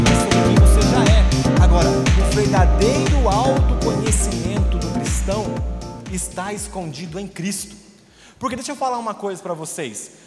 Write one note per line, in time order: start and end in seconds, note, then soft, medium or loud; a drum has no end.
0.06 0.16 A#1 medium
0.06 0.21 F3 medium
0.06 0.21 A#3 medium
0.06 0.21 C4 medium
0.06 0.21 D4 medium
0.06 0.21 A4 medium
0.06 snare loud
0.06 closed hi-hat medium
0.06 high conga medium
0.06 shaker medium
0.06 shaker soft
0.20 closed hi-hat medium
0.20 shaker soft
0.31 0.41 A#2 loud
0.31 0.46 F3 medium
0.31 0.46 A#3 medium
0.31 0.46 C4 medium
0.31 0.46 D4 medium
0.31 0.46 A4 medium
0.31 snare medium
0.31 open hi-hat loud
0.31 shaker loud
0.31 shaker medium
0.45 0.53 A#2 loud
0.45 closed hi-hat soft
0.45 high conga medium
0.45 shaker soft
0.56 0.66 C2 loud
0.56 0.91 F3 medium
0.56 0.92 A#3 medium
0.56 0.92 D4 medium
0.56 0.92 D#4 medium
0.56 0.92 G4 medium
0.56 kick loud
0.56 closed hi-hat medium
0.69 shaker soft
0.81 0.91 C3 medium
0.81 open hi-hat loud
0.81 high conga medium
0.81 shaker loud
0.94 1.08 C3 medium
0.94 1.03 F3 medium
0.94 1.03 A#3 medium
0.94 1.03 D4 medium
0.94 1.03 D#4 medium
0.94 1.03 G4 medium
0.94 closed hi-hat soft
0.94 shaker soft
1.06 1.16 C2 loud
1.06 kick loud
1.06 snare loud
1.06 closed hi-hat medium
1.19 high conga medium
1.19 shaker soft
1.31 1.41 C3 medium
1.31 open hi-hat loud
1.31 low conga medium
1.31 shaker loud
1.44 1.58 C3 loud
1.44 1.78 F3 medium
1.44 1.78 A#3 medium
1.44 1.79 D4 medium
1.44 1.79 D#4 medium
1.44 1.79 G4 medium
1.44 closed hi-hat medium
1.44 shaker soft
1.57 1.75 C2 loud
1.57 kick loud
1.57 closed hi-hat medium
1.57 shaker medium
1.69 high conga medium
1.69 shaker soft
1.81 1.91 C3 medium
1.81 1.96 F3 medium
1.81 1.96 A#3 medium
1.81 1.96 D4 medium
1.81 1.96 D#4 medium
1.81 1.96 G4 loud
1.81 open hi-hat loud
1.81 low conga medium
1.81 shaker medium
1.95 2.03 C3 medium
1.95 shaker soft
2.06 2.16 C2 medium
2.06 kick loud
2.06 snare loud
2.06 closed hi-hat medium
2.06 high conga medium
2.06 shaker medium
2.19 2.28 F3 medium
2.19 2.28 A#3 medium
2.19 2.28 D4 medium
2.19 2.28 D#4 medium
2.19 2.28 G4 medium
2.19 closed hi-hat medium
2.31 2.41 C3 loud
2.31 open hi-hat loud
2.31 low conga loud
2.31 shaker medium
2.45 2.53 C3 loud
2.45 open hi-hat medium
2.45 high conga medium
2.45 shaker soft
2.56 2.66 C2 medium
2.56 2.91 F3 medium
2.56 2.91 A#3 medium
2.56 2.92 D4 medium
2.56 2.92 D#4 medium
2.56 2.92 G4 medium
2.56 kick loud
2.56 closed hi-hat medium
2.69 shaker soft
2.81 2.91 C3 medium
2.81 open hi-hat loud
2.81 high conga medium
2.81 shaker loud
2.94 3.08 C3 medium
2.94 3.03 F3 medium
2.94 3.03 A#3 medium
2.94 3.03 D4 medium
2.94 3.03 D#4 medium
2.94 3.03 G4 medium
2.94 open hi-hat medium
2.94 shaker soft
3.06 3.16 C2 loud
3.06 kick loud
3.06 snare loud
3.20 high conga medium
3.20 shaker soft
3.31 3.41 C3 medium
3.31 open hi-hat loud
3.31 low conga medium
3.31 shaker medium
3.44 3.58 C3 loud
3.44 3.78 F3 medium
3.44 3.78 A#3 medium
3.44 3.79 D4 medium
3.44 3.79 D#4 medium
3.44 3.79 G4 medium
3.44 closed hi-hat medium
3.44 shaker soft
3.57 3.75 C2 medium
3.57 kick loud
3.57 closed hi-hat medium
3.70 high conga medium
3.70 low conga medium
3.70 shaker soft
3.81 3.91 C3 medium
3.81 3.96 F3 medium
3.81 3.96 A#3 medium
3.81 3.96 D4 medium
3.81 3.96 D#4 medium
3.81 3.96 G4 medium
3.81 open hi-hat loud
3.81 shaker medium
3.94 4.03 C3 medium
3.94 low conga medium
3.94 shaker soft
4.06 4.16 C2 medium
4.06 kick loud
4.06 snare loud
4.06 closed hi-hat medium
4.06 high conga medium
4.06 shaker medium
4.19 4.28 F3 medium
4.19 4.28 A#3 medium
4.19 4.28 D4 medium
4.19 4.28 D#4 medium
4.19 4.28 G4 medium
4.19 closed hi-hat medium
4.19 shaker soft
4.31 4.41 A#2 loud
4.31 open hi-hat loud
4.31 shaker medium
4.44 4.53 A#2 loud
4.44 closed hi-hat soft
4.44 high conga loud
4.44 shaker soft
4.56 4.66 A#1 loud
4.56 4.91 F3 medium
4.56 4.91 A#3 medium
4.56 4.92 C4 medium
4.56 4.92 D4 medium
4.56 4.92 A4 medium
4.56 kick loud
4.56 closed hi-hat medium
4.56 shaker soft
4.70 shaker soft
4.81 4.91 A#2 medium
4.81 open hi-hat loud
4.81 high conga medium
4.81 shaker medium
4.94 5.08 A#2 medium
4.94 5.03 F3 medium
4.94 5.03 A#3 medium
4.94 5.03 C4 medium
4.94 5.03 D4 medium
4.94 5.03 A4 medium
4.94 closed hi-hat soft
4.94 shaker soft
5.06 5.16 A#1 loud
5.06 kick loud
5.06 snare loud
5.06 closed hi-hat medium
5.19 high conga medium
5.19 shaker soft
5.31 5.41 A#2 medium
5.31 open hi-hat loud
5.31 low conga medium
5.31 shaker medium
5.44 5.58 A#2 medium
5.44 5.78 F3 medium
5.44 5.78 A#3 medium
5.44 5.79 C4 medium
5.44 5.79 D4 medium
5.44 5.79 A4 medium
5.44 closed hi-hat soft
5.44 shaker soft
5.56 5.75 A#1 loud
5.56 kick loud
5.56 closed hi-hat medium
5.69 high conga medium
5.69 shaker soft
5.81 5.91 A#2 medium
5.81 5.96 F3 medium
5.81 5.96 A#3 medium
5.81 5.96 C4 medium
5.81 5.96 D4 medium
5.81 5.96 A4 medium
5.81 open hi-hat loud
5.81 low conga medium
5.81 shaker medium
5.95 6.03 A#2 medium
5.95 shaker soft
6.06 6.16 A#1 medium
6.06 kick loud
6.06 snare loud
6.06 closed hi-hat medium
6.06 high conga medium
6.06 shaker soft
6.20 6.28 F3 medium
6.20 6.28 A#3 medium
6.20 6.28 C4 medium
6.20 6.28 D4 medium
6.20 6.28 A4 medium
6.20 closed hi-hat soft
6.20 shaker soft
6.31 6.41 A#2 medium
6.31 open hi-hat loud
6.31 low conga medium
6.31 shaker medium
6.45 6.53 A#2 loud
6.45 open hi-hat medium
6.45 high conga medium
6.45 shaker soft
6.56 6.91 F3 medium
6.56 6.92 A#3 medium
6.56 6.92 C4 medium
6.56 6.92 D4 medium
6.56 6.92 A4 medium
6.56 kick loud
6.56 closed hi-hat medium
6.56 shaker soft
6.70 shaker soft
6.81 6.91 A#2 medium
6.81 open hi-hat loud
6.81 high conga medium
6.81 shaker medium
6.94 7.08 A#2 medium
6.94 7.03 F3 medium
6.94 7.03 A#3 medium
6.94 7.03 C4 medium
6.94 7.03 D4 medium
6.94 7.03 A4 medium
6.94 open hi-hat medium
6.94 shaker soft
7.06 kick loud
7.06 snare loud
7.06 closed hi-hat medium
7.20 high conga medium
7.20 shaker soft
7.31 7.41 A#2 medium
7.31 open hi-hat loud
7.31 low conga medium
7.31 shaker medium
7.45 7.58 A#2 medium
7.45 7.78 F3 medium
7.45 7.79 A#3 medium
7.45 7.79 C4 medium
7.45 7.79 D4 medium
7.45 7.79 A4 medium
7.45 closed hi-hat soft
7.57 kick loud
7.57 closed hi-hat medium
7.70 high conga medium
7.70 low conga medium
7.70 shaker soft
7.81 7.91 A#2 medium
7.81 open hi-hat loud
7.81 shaker loud
7.94 8.03 A#2 medium
7.94 low conga medium
7.94 shaker soft
8.06 8.21 F3 medium
8.06 8.21 A#3 medium
8.06 8.21 C4 medium
8.06 8.21 D4 medium
8.06 8.21 A4 medium
8.06 kick loud
8.06 snare loud
8.06 closed hi-hat medium
8.20 closed hi-hat soft
8.20 shaker soft
8.31 8.41 A#2 medium
8.31 8.46 F3 medium
8.31 8.46 A#3 medium
8.31 8.46 C4 medium
8.31 8.46 D4 medium
8.31 8.46 A4 medium
8.31 open hi-hat loud
8.45 8.53 A#2 medium
8.45 closed hi-hat soft
8.45 high conga loud
8.45 shaker soft